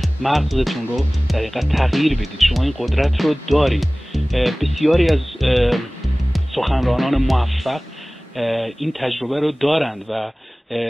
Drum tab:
CC |----------------|----------------|--------------x-|----------------|
HH |x-xxx-xxx-xxx-xx|x-xxx-xxx-xxx-xx|x-xxx-xxx-xxx---|----------------|
SD |----o-------o---|----o-------o---|----o------oo---|----------------|
BD |o-------o-------|o-------o-------|o-------o-----o-|----------------|